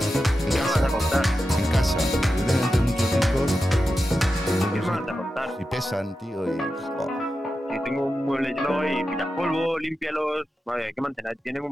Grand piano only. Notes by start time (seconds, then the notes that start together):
Already playing: G#3 C#4 E4 B4
0.14 G#3 C#4 E4 B4
0.50 G#3 C#4 E4 B4
0.75 F#3 C#4 D#4 A#4
1.13 F#3 C#4 D#4 C#5
1.38 F#3 C#4 D#4 A#4
1.74 F#3 C#4 D#4 A#4
2.12 F#3 C#4 D#4 A#4
2.48 F#3 C#4 E4 A#4
2.73 F#3 C#4 E4 A#4
3.11 F#3 C#4 E4 C#5
3.36 F#3 C#4 E4 A#4
3.72 F#3 C#4 E4 A#4
4.10 F#3 C#4 E4 A#4
4.46 F#3 C#4 E4 A#4
4.70 F#3 D#4 A#4
6.44 G#3 C#4 E4 B4
8.68 F#3 C#4 D#4 A#4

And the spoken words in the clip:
En ¿Qué me vas casa. a contar? En casa. Porque yo tenía antes muchos discos. Y entonces ¿Qué no me sé vas a contar? si pesan, tío, y. oh. Si tengo un mueble lleno y pillan polvo, límpialos, vale, hay que mantener, tienen un